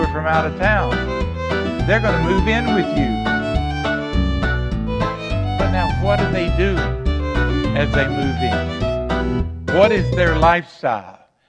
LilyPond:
<<
  \new Staff \with { instrumentName = "Fiddle" } { \time 4/4 \key e \minor \tempo 4 = 205 r2 r8 b'8 d''8 c''8 | b'8 c''8 d''8 e''8 g''8 gis''8 a''8 b''8 | a''8 g''8 fis''8 e''8 fis''4. e''8 | fis''8 g''8 e''8 d''2~ d''8 |
r8 b'8 c''8 dis''8 e''8 fis''8 g''8 a''8 | g''8 fis''8 e''8 e''4. r4 | d''8 c''8 b'8 d''8 c''8 d''8 e''8 fis''8 | g''8 fis''8 e''8 d''8 e''8 r4. |
r1 | }
  \new Staff \with { instrumentName = "Mandolin" } { \time 4/4 \key e \minor r4 <b e' b' g''>8 r4. <b e' b' g''>8 r8 | r4 <b e' b' g''>8 r4. <b e' b' g''>8 r8 | r4 <a fis' d'' fis''>8 r4. <a fis' d'' fis''>8 r8 | r4 <a fis' d'' fis''>8 r4. <a fis' d'' fis''>8 r8 |
r4 <a e' c'' a''>8 r4. <a e' c'' a''>8 r8 | r4 <b e' b' g''>8 r4. <b e' b' g''>8 r8 | r4 <a fis' d'' fis''>8 r4. <a fis' d'' fis''>8 r8 | r4 <b e' b' g''>8 r4. <b e' b' g''>8 r8 |
r4 <b e' b' g''>8 r4. <b e' b' g''>8 r8 | }
  \new Staff \with { instrumentName = "Five-string banjo" } { \time 4/4 \key e \minor r4 <g b e'>8 r4. <g b e'>8 r8 | r4 <g b e'>8 r4. <g b e'>8 r8 | r4 <a d'>8 r4. <a d'>8 r8 | r4 <a d'>8 r4. <a d'>8 r8 |
r4 <a c' e'>8 r4. <a c' e'>8 r8 | r4 <g b e'>8 r4. <g b e'>8 r8 | r4 <a d'>8 r4. <a d'>8 r8 | r4 <g b e'>8 r4. <g b e'>8 r8 |
r1 | }
  \new Staff \with { instrumentName = "Steel-string acoustic guitar" } { \time 4/4 \key e \minor << { r4 <e g b e'>4 r4 <e g b e'>4 | r4 <e g b e'>8 <b e'>8 r4 <e g b e'>8 <b e'>8 | r4 <d a d' fis'>8 <d' fis'>8 r4 <d a d' fis'>4 | r4 <d a d' fis'>4 r2 |
r4 <e a c' e'>4 r2 | r4 <e g b e'>8 <b e'>8 r2 | r4 <d a d' fis'>8 <d' fis'>8 r4 <d a d' fis'>8 <d' fis'>8 | r4 <e g b e'>4 r4 <e g b e'>4 |
r4 c''8 ais'8 b'8 c''8 d''8 e''8 | } \\ { e,2 b,2 | e,2 b,2 | d2 a,2 | d2 fis,4 b,4 |
a,2 g,4 fis,4 | e,2 b,4 c4 | d2 a,2 | e,2 b,2 |
r1 | } >> }
  \new Staff \with { instrumentName = "Upright bass" } { \clef bass \time 4/4 \key e \minor e,2 b,,2 | e,2 b,,2 | d,2 a,,2 | d,2 c,4 b,,4 |
a,,4 a,,4 g,,4 fis,,4 | e,,2 b,,2 | d,4 b,,4 c,4 d,4 | e,2 b,,2 |
e,2 b,,2 | }
>>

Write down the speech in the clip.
are from out of town. They're going to move in with you. But now, what are they doing as they move in? What is their lifestyle?